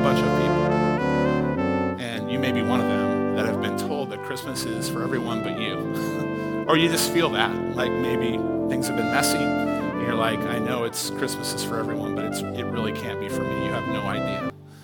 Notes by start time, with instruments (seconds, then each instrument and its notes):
Already playing: tuba D2, trombone F3, french horn A3, flugelhorn D4, trumpet F4
0.70 trumpet A4
0.98 tuba D2, trombone F#3, french horn C4, flugelhorn D4, trumpet B4
1.25 trumpet C5
1.42 trumpet B4
1.54 tuba F#2, trombone F#3, french horn C4, flugelhorn D4, trumpet A4
2.11 tuba G2, trombone G3, french horn B3, flugelhorn D4, trumpet G4
2.69 flugelhorn D4
3.56 flugelhorn F4
3.86 flugelhorn G4
4.16 trumpet B4
4.43 tuba C2, trombone G3, flugelhorn E4, french horn E4, trumpet C5
4.71 flugelhorn F4
4.99 tuba B1, flugelhorn E4
5.28 flugelhorn D4, trumpet E5
5.56 tuba A1, trombone A3, flugelhorn C4, french horn E4, trumpet D5
5.84 trumpet C5
6.10 tuba G1, flugelhorn D4
6.37 flugelhorn E4
6.64 tuba F1, trombone A3, flugelhorn D4, french horn F4, trumpet B4
6.93 trumpet A4
7.20 flugelhorn C4
7.48 flugelhorn F4
7.75 trombone A3, french horn F4, flugelhorn A4, trumpet C5
8.03 flugelhorn A4
8.30 french horn E4, flugelhorn F4
8.58 flugelhorn D4
8.84 tuba F1, trombone A3, french horn D4, trumpet F5
9.66 trumpet E5
9.81 trumpet C5
9.92 tuba F#1, trombone A3, french horn D4, flugelhorn B4, trumpet D5
10.22 flugelhorn A4
10.76 trumpet C5
10.90 trumpet A4
11.03 tuba G1, trombone G3, french horn D4, flugelhorn G4, trumpet B4
11.62 trombone G3
11.87 trumpet C5
12.03 trumpet D5
12.17 trumpet E5
12.31 trumpet F5
12.42 trumpet E5
12.46 trombone B3
12.58 trumpet D5
12.72 trombone A3, trumpet B4
12.86 trumpet C5
13.01 trombone G3, trumpet B4
13.30 tuba C2, trombone E3, french horn C4, flugelhorn E4, trumpet C5
13.58 trombone E3, french horn C4
13.85 tuba C2, trombone E3, french horn C4, flugelhorn E4
14.13 trombone E3, french horn C4, flugelhorn D4, trumpet E5
14.41 tuba A1, trombone E3, french horn C4, flugelhorn C4, trumpet D5